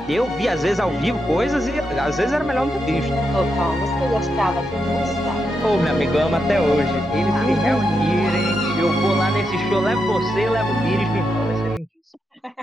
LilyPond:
<<
  \new Staff \with { instrumentName = "Violin section" } { \time 3/4 \key cis \mixolydian \tempo 4 = 76 fis''4 eis''4 fis''4 | eis''4. ais''8 gis''4 | eis''4 dis''4 eis''4 | \key fis \minor gis''4. eis'''8 cis'''4 |
b''4 a''4. r8 | }
  \new Staff \with { instrumentName = "Violin section" } { \time 3/4 \key cis \mixolydian << { ais'4 cis''2 | cis''4 ais'4 gis'4 | cis''4 b'4 cis''4 | \key fis \minor cis''4 gis'4 gis'4 |
fis'4 cis''4 cis''4 | } \\ { fis'8 fis'8 gis'4 fis'4 | gis'4 gis'8 eis'8 eis'8 ais'8 | gis'2 gis'4 | eis'8 eis'2~ eis'8 |
fis'8 fis'2~ fis'8 | } >> }
  \new Staff \with { instrumentName = "Viola section" } { \time 3/4 \key cis \mixolydian << { cis'4 cis'4 dis'4 | cis'2. | cis'4 dis'8 eis'8 cis'4 | \key fis \minor cis'4 b8 b8 cis'4 |
cis'4 cis'4 e'4 | } \\ { ais4 gis8 fis8 eis8 fis8 | gis8 ais8 gis4 eis4 | gis8 gis8 ais4 gis4 | gis4 eis4 eis8 gis8 |
fis4 a8 b8 cis'8 a8 | } >> }
  \new Staff \with { instrumentName = "Cello section" } { \clef bass \time 3/4 \key cis \mixolydian ais,2. | cis2. | eis,2. | \key fis \minor gis,2. |
a,2. | }
  \new Staff \with { instrumentName = "Double bass section" } { \clef bass \time 3/4 \key cis \mixolydian ais,,2. | cis,2. | eis,,2. | \key fis \minor gis,,2. |
a,,2. | }
>>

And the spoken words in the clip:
Eu vi, às vezes, ao vivo, coisas e às vezes era melhor não ter visto. Ô, calma, você gostava, todo mundo sabe. Ô, meu amigo, ama até hoje. Eles se Uhum. reunirem, eu vou lá nesse show, levo você e levo o Bires, minha irmã. Vai ser lindíssimo.